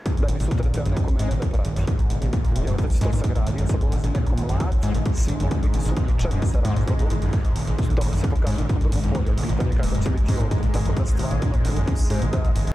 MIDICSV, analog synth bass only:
0, 0, Header, 1, 2, 480
1, 0, Start_track
1, 0, Tempo, 454545
1, 61, Time_signature, 4, 2, 24, 8
1, 13429, End_track
2, 0, Start_track
2, 0, Title_t, "Analog synth bass"
2, 0, Program_c, 0, 38
2, 300, Note_on_c, 0, 32, 94
2, 389, Note_off_c, 0, 32, 0
2, 423, Note_on_c, 0, 32, 79
2, 508, Note_off_c, 0, 32, 0
2, 780, Note_on_c, 0, 32, 91
2, 868, Note_off_c, 0, 32, 0
2, 904, Note_on_c, 0, 32, 81
2, 988, Note_off_c, 0, 32, 0
2, 1261, Note_on_c, 0, 44, 96
2, 1349, Note_off_c, 0, 44, 0
2, 1383, Note_on_c, 0, 32, 81
2, 1467, Note_off_c, 0, 32, 0
2, 1740, Note_on_c, 0, 32, 94
2, 1829, Note_off_c, 0, 32, 0
2, 1863, Note_on_c, 0, 32, 80
2, 1947, Note_off_c, 0, 32, 0
2, 2220, Note_on_c, 0, 32, 95
2, 2308, Note_off_c, 0, 32, 0
2, 2343, Note_on_c, 0, 32, 82
2, 2427, Note_off_c, 0, 32, 0
2, 2700, Note_on_c, 0, 27, 92
2, 2789, Note_off_c, 0, 27, 0
2, 2823, Note_on_c, 0, 27, 83
2, 2907, Note_off_c, 0, 27, 0
2, 3181, Note_on_c, 0, 44, 91
2, 3269, Note_off_c, 0, 44, 0
2, 3303, Note_on_c, 0, 44, 84
2, 3388, Note_off_c, 0, 44, 0
2, 3661, Note_on_c, 0, 32, 90
2, 3749, Note_off_c, 0, 32, 0
2, 3783, Note_on_c, 0, 32, 83
2, 3867, Note_off_c, 0, 32, 0
2, 4141, Note_on_c, 0, 32, 94
2, 4229, Note_off_c, 0, 32, 0
2, 4264, Note_on_c, 0, 32, 83
2, 4348, Note_off_c, 0, 32, 0
2, 4620, Note_on_c, 0, 32, 92
2, 4709, Note_off_c, 0, 32, 0
2, 4744, Note_on_c, 0, 32, 78
2, 4828, Note_off_c, 0, 32, 0
2, 5101, Note_on_c, 0, 44, 96
2, 5189, Note_off_c, 0, 44, 0
2, 5224, Note_on_c, 0, 32, 82
2, 5308, Note_off_c, 0, 32, 0
2, 5581, Note_on_c, 0, 32, 92
2, 5669, Note_off_c, 0, 32, 0
2, 5704, Note_on_c, 0, 32, 80
2, 5788, Note_off_c, 0, 32, 0
2, 6061, Note_on_c, 0, 32, 94
2, 6149, Note_off_c, 0, 32, 0
2, 6185, Note_on_c, 0, 32, 81
2, 6268, Note_off_c, 0, 32, 0
2, 6541, Note_on_c, 0, 27, 88
2, 6629, Note_off_c, 0, 27, 0
2, 6664, Note_on_c, 0, 27, 79
2, 6748, Note_off_c, 0, 27, 0
2, 7021, Note_on_c, 0, 44, 98
2, 7109, Note_off_c, 0, 44, 0
2, 7144, Note_on_c, 0, 44, 82
2, 7228, Note_off_c, 0, 44, 0
2, 7501, Note_on_c, 0, 32, 90
2, 7589, Note_off_c, 0, 32, 0
2, 7625, Note_on_c, 0, 32, 78
2, 7708, Note_off_c, 0, 32, 0
2, 7981, Note_on_c, 0, 32, 94
2, 8069, Note_off_c, 0, 32, 0
2, 8104, Note_on_c, 0, 32, 83
2, 8188, Note_off_c, 0, 32, 0
2, 8462, Note_on_c, 0, 32, 93
2, 8549, Note_off_c, 0, 32, 0
2, 8585, Note_on_c, 0, 32, 80
2, 8668, Note_off_c, 0, 32, 0
2, 8942, Note_on_c, 0, 44, 98
2, 9030, Note_off_c, 0, 44, 0
2, 9065, Note_on_c, 0, 32, 83
2, 9148, Note_off_c, 0, 32, 0
2, 9422, Note_on_c, 0, 32, 91
2, 9510, Note_off_c, 0, 32, 0
2, 9545, Note_on_c, 0, 32, 82
2, 9628, Note_off_c, 0, 32, 0
2, 9902, Note_on_c, 0, 32, 92
2, 9989, Note_off_c, 0, 32, 0
2, 10025, Note_on_c, 0, 32, 81
2, 10108, Note_off_c, 0, 32, 0
2, 10382, Note_on_c, 0, 27, 93
2, 10470, Note_off_c, 0, 27, 0
2, 10504, Note_on_c, 0, 27, 79
2, 10588, Note_off_c, 0, 27, 0
2, 10861, Note_on_c, 0, 44, 92
2, 10949, Note_off_c, 0, 44, 0
2, 10984, Note_on_c, 0, 44, 82
2, 11068, Note_off_c, 0, 44, 0
2, 11342, Note_on_c, 0, 32, 90
2, 11430, Note_off_c, 0, 32, 0
2, 11464, Note_on_c, 0, 32, 80
2, 11548, Note_off_c, 0, 32, 0
2, 11822, Note_on_c, 0, 32, 93
2, 11909, Note_off_c, 0, 32, 0
2, 11944, Note_on_c, 0, 32, 82
2, 12028, Note_off_c, 0, 32, 0
2, 12301, Note_on_c, 0, 32, 91
2, 12389, Note_off_c, 0, 32, 0
2, 12424, Note_on_c, 0, 32, 82
2, 12508, Note_off_c, 0, 32, 0
2, 12781, Note_on_c, 0, 44, 97
2, 12869, Note_off_c, 0, 44, 0
2, 12905, Note_on_c, 0, 32, 80
2, 12988, Note_off_c, 0, 32, 0
2, 13262, Note_on_c, 0, 32, 94
2, 13350, Note_off_c, 0, 32, 0
2, 13384, Note_on_c, 0, 32, 84
2, 13429, Note_off_c, 0, 32, 0
2, 13429, End_track
0, 0, End_of_file